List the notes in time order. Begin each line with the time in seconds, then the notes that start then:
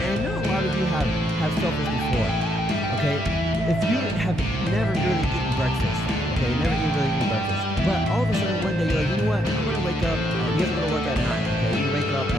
Already playing: C2 C3 C5
0.15 A1 A2, ride
0.43 D2 D3, snare, ride
0.72 ride
1.00 A1 A2, kick, ride
1.29 ride
1.56 D2 D3, snare, ride
1.85 A5, ride
2.02 G5
2.13 A1 A2 E5, kick, crash
2.29 G5
2.41 A5, ride
2.58 G5
2.68 G2 G3 E5, snare, ride
2.83 G5
2.97 E5, ride
3.25 E2 E3, kick, ride
3.54 A1 A2, snare, ride
3.82 G2 G3, snare, ride
4.10 A1 A2, ride
4.38 C2 C3, kick, ride
4.66 A1 A2 C5, ride
4.83 E5
4.94 D2 D3 G5, snare, ride
5.23 C2 C3 A5, kick, ride
5.52 ride
5.79 A1 A2, kick, ride
6.07 D2 D3, snare, ride
6.36 D#2 D#3, kick, ride
6.64 A1 A2 G5, kick, crash
6.93 ride
7.20 G2 G3, snare, ride
7.49 ride
7.76 E2 E3 E5, kick, ride
7.93 G5
8.05 A1 A2 E5, ride
8.32 G2 G3 D5, snare, ride
8.60 A1 A2 C5, ride
8.89 C2 C3, kick, ride
9.05 snare
9.17 A1 A2, ride
9.45 D2 D3, snare, ride
9.75 ride
10.01 A1 A2, kick, ride
10.05 C5
10.31 G4, ride
10.47 A4
10.58 D2 D3, snare, ride
10.62 C5
10.77 D5
10.88 A4, ride
11.05 C5
11.15 A1 A2 D5, kick, crash
11.31 E5
11.45 C5, ride
11.72 G2 G3 A4, snare, ride
12.01 ride
12.29 E2 E3, kick, ride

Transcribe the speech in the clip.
And I know a lot of you have, have felt this before. Okay if you have never really eaten breakfast, okay, never eaten really eaten breakfast, but all of a sudden one day you're like, you know what, I'm gonna wake up. At, you have to go to work at nine, okay? You wake up at